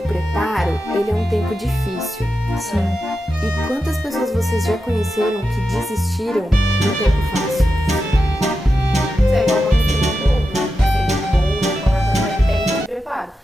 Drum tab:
CC |--------|--------|--------|--------|
SD |--------|--------|--------|--------|
BD |--------|--------|--------|--------|

CC |--------|--------|x-------|--------|
SD |--------|--------|--o---o-|--o---o-|
BD |--------|--------|o---o---|o---o---|

CC |--------|--------|--------|--------|
SD |--o---o-|-oo---o-|--o---o-|--o---o-|
BD |o---o---|o---o---|o---o---|o---o---|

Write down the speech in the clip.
preparo, ele é um tempo difícil. Sim. É. E quantas pessoas vocês já conheceram que desistiram no tempo fácil? Sim. Isso é igual uma receita de bolo, né? Receita de bolo, de qualquer coisa, vem tempo de preparo.